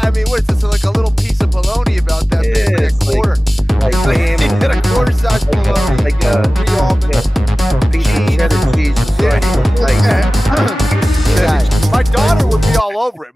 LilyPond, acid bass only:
\new Staff \with { instrumentName = "Acid bass" } { \clef bass \time 4/4 \key gis \minor \tempo 4 = 131 r1 | r1 | gis,16 gis,16 fis16 b,16 gis,16 r16 gis,8 dis16 fis16 fis16 b,16 r8 ais,16 r16 | gis,16 gis,16 fis16 b,16 gis,16 r16 gis,8 dis16 fis16 fis16 b,16 r8 ais,16 r16 |
gis,16 gis,16 fis16 b,16 gis,16 r16 gis,8 dis16 fis16 fis16 b,16 r8 ais,16 r16 | gis,16 gis,16 fis16 b,16 gis,16 r16 gis,8 dis16 fis16 gis,16 gis,16 gis,16 r16 gis,16 r16 | gis,16 r16 gis,8 gis16 gis,,16 gis,16 r16 ais,16 r16 gis,8 gis16 gis,,16 gis,16 r16 | }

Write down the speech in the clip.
I mean, what is this? Like a little piece of bologna about that big? Like a it's quarter. Like it's like ham and you got a a quarter size like a- bologna. like you got a- three almonds. some piece cheese. of cheddar cheese the Yeah. size of a dice. yeah, my daughter would be all over it.